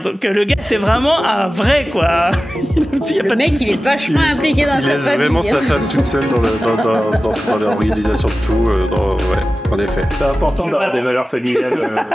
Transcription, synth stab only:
0.49 F4 G#4 C5 C#5
0.72 F4 G#4 C5 C#5
1.18 F4 G#4 C5 C#5
2.09 F4 G#4 C5 C#5
2.32 F4 F#4 A#4 C#5
2.55 F4 F#4 A#4 C#5
3.01 E4 G#4 A4 E5
4.15 F4 G#4 C5 C#5
4.38 F4 G#4 C5 C#5
4.84 F4 G#4 C5 C#5
5.76 F4 G#4 C5 C#5
5.99 F4 F#4 A#4 C#5
6.21 F4 F#4 A#4 C#5
6.67 E4 G#4 A4 E5
7.82 F4 G#4 C5 C#5
8.05 F4 G#4 C5 C#5
8.51 F4 G#4 C5 C#5
9.42 F4 G#4 C5 C#5
9.65 F4 F#4 A#4 C#5
9.88 F4 F#4 A#4 C#5
10.34 E4 G#4 A4 E5

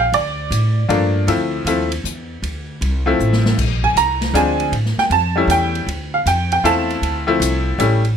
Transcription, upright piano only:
0.00 F5
0.14 D5
0.88 F3 A3 A#3 D4
1.28 F3 A3 C4 E4
1.66 F3 A3 C4 E4
3.06 F3 A3 C4 E4
3.84 G#5
3.97 A#5
4.34 F3 G#3 C4 D4 G#5
4.99 G5
5.12 A5
5.36 G3 A3 C#4 E4
5.51 G5
6.14 F5
6.27 G5
6.53 G5
6.64 A3 C4 E4 F4 A5
7.27 F3 A3 C4 E4
7.79 G3 A3 C#4 E4

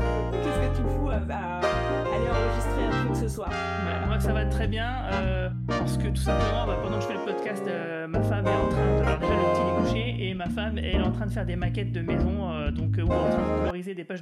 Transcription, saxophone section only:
0.01 G#3 D4 F4 A#4
0.30 F3 C4 D4 G#4
1.62 A#3 F4 G4 D#5
2.03 A#3 F4 G4 C5
2.33 A#3 F4 A4 D5
2.63 F3 A3 D4 A#4
6.26 A#3 G4 D5 D#5
6.65 A#3 D#4 G4 C5
6.84 A#3 F4 G#4 C#5
7.13 G#3 C#4 F4 A#4
7.25 F3 A#3 C#4 G#4
7.44 C#3 B3 F#4 G4
8.45 G#3 D#4 G4 C5
8.75 D#3 G3 C4 G#4
9.04 G3 C4 D#4 A#4
9.23 G#3 D#4 F4 C5
13.09 G#3 D#4 F4 C5
13.38 F3 C4 D#4 G#4
13.66 F4 C5 D#5 G#5

